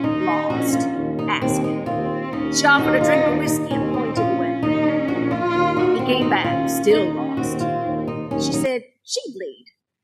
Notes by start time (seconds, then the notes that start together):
0.04 D#2 D#4
0.50 A#1 C#4 F#4
0.73 F4
0.96 D#2
1.19 D#4
1.42 D#2 G#3 C4
1.64 D#4
1.86 D#2 C4 F4
2.33 D#2 C#4 D#4
2.78 D#2 D#4 F#4
3.01 D#4 F4
3.25 D#2
3.47 D#4
3.71 D#2 C4 C#4
3.94 D#4
4.17 A#1 C#4 F4
4.63 D#2 D#4
4.88 C#4
5.08 A#1 F#4
5.31 F4
5.54 D#2
5.76 D#4 F#4
5.99 D#2 C4
6.21 D#4
6.44 D#2 C#4 F4
6.90 D#2 D#4
7.15 C#4
7.37 D#2 C4 F#4
7.60 F4
7.85 D#2
8.08 D#4
8.30 D#2 F#3 C#4
8.34 C#4
8.53 D#4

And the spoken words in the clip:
lost. Ask him. She offered a drink of whiskey and pointed away. He came back, still lost. She said she'd lead,